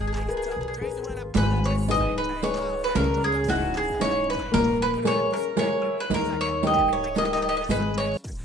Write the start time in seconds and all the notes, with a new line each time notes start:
Already playing: G#1 G#3
0.01 G#4
0.07 G#4
0.13 G#4
0.21 G#4
0.28 G#4 A#4 B4
0.37 G#4
0.43 G#4
0.51 G#4
0.56 B1
0.61 G#4
0.68 G#4
0.81 A#1 G#4 A#4 B4
1.09 G#1
1.35 G#1 G#3 D#4 B4, riq
1.65 E4 C#5
1.88 D#4 G#4 B4 D#5, riq
2.18 D#4 B4
2.42 D#4 G#4 B4 C#5, riq
2.84 D#4 B4
2.95 C#2 C#3 C#4 A#4, riq
3.24 B3 G#4
3.48 C#4 D#4 E4 F#4, riq
3.77 B3 G#4
3.99 C#4 D#4 E4 C#5, riq
4.29 D#4 B4
4.52 A#1 A#3 A#4, riq
4.56 C#4
4.82 B4
5.04 E4 G#4 A#4 C#5, riq
5.34 C#4 A#4
5.56 E4 G#4 A#4 C#5, riq
6.00 D#4 B4
6.10 D#2 D#3 D#4, riq
6.14 A#4
6.39 E4 C#5
6.63 D#4 G4 A#4 D#5, riq
6.93 E4 C#5
7.16 D#4 G4 A#4 D#5, riq
7.25 G4 D#5
7.33 G4 D#5
7.41 G4 D#5
7.48 G4 D#5
7.56 G4 D#5
7.69 G#1 G#3 D#4 B4, riq
7.98 E4 C#5